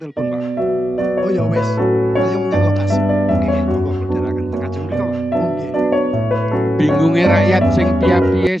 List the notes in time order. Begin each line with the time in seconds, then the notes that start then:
0.17 B2 D5
0.57 F#3 B3 F#4 E5
0.98 F#3 B3 F#4 D5
1.17 C#5
1.38 A2
1.56 B4
1.77 F#3 C#4 F#4 A4
2.15 F#3 C#4 F#4 C#5
2.52 G2 D5
2.90 G3 B3 D4 E5
3.09 D5
3.29 E2 G3 C#4 E5
3.48 C#5
3.68 F#2 F#4
4.09 F#3 B3 D4
4.52 F#2 F#3 A#3 C#4
4.92 B2 D5
5.32 F#3 B3 D4 E5
5.74 F#3 B3 D4 D5
5.92 C#5
6.13 A2
6.31 B4
6.51 F#3 C#4 F#4 A4
6.89 F#3 C#4 F#4 C#5
7.24 G2 G3 B3 D4 D5
7.31 C#5
7.36 D5
7.61 E2 G3 C#4 E5
7.81 C#5
8.03 F#2 F#3 C#4 F#4 B4
8.22 A#4
8.43 A#4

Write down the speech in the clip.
telepon, Pak. Oh ya wis, ayo menyang lokasi. Nggih, nggih, monggo kula dherekaken teng ajeng mriko, Pak. Oh nggih. bingunge rakyat sing piye-piye